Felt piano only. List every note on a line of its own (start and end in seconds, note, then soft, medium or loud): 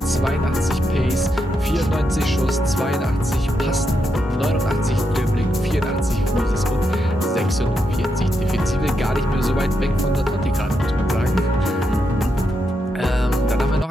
0.00 0.50 C#4 medium
0.00 0.51 D#4 medium
0.00 0.52 F#4 medium
0.00 0.52 A#4 loud
0.52 1.90 C#4 medium
0.52 1.90 D#4 medium
0.52 1.91 F#4 medium
0.52 1.92 A#4 medium
1.91 2.73 C#4 medium
1.91 2.74 D#4 medium
1.91 2.74 F#4 medium
1.95 2.75 A#4 loud
2.75 4.12 C#4 medium
2.75 4.13 D#4 medium
2.75 4.13 F#4 medium
2.75 4.14 A#4 medium
4.14 4.95 B3 medium
4.14 4.96 D#4 medium
4.14 4.97 F#4 medium
4.14 4.97 A#4 loud
4.97 6.34 B3 medium
4.97 6.35 D#4 medium
4.97 6.35 F#4 medium
5.01 6.36 A#4 medium
6.36 7.17 B3 loud
6.36 7.18 D#4 medium
6.36 7.19 F#4 medium
6.36 7.19 A#4 loud
7.20 8.57 B3 medium
7.20 8.57 D#4 medium
7.20 8.58 F#4 medium
7.20 8.58 A#4 medium
8.58 9.39 C#4 loud
8.58 9.40 D#4 medium
8.58 9.41 F#4 medium
8.62 9.42 A#4 loud
9.41 10.78 C#4 medium
9.41 10.79 D#4 medium
9.41 10.80 F#4 medium
9.45 10.80 A#4 medium
10.80 11.61 C#4 loud
10.80 11.62 D#4 medium
10.80 11.63 F#4 medium
10.84 11.64 A#4 loud
11.63 12.45 C#4 medium
11.63 12.46 D#4 medium
11.63 12.47 F#4 medium
11.67 12.47 A#4 medium
13.02 13.82 B3 loud
13.02 13.82 D#4 medium
13.02 13.82 F#4 medium
13.02 13.82 A#4 loud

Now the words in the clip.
82 Pace, 94 Schuss, 82 Passen, 89 Dribbling, 84 Physis und 46 Defensive. Gar nicht mehr so weit weg von der Totti-Karte, muss man sagen. Mhm. Ähm, dann haben wir noch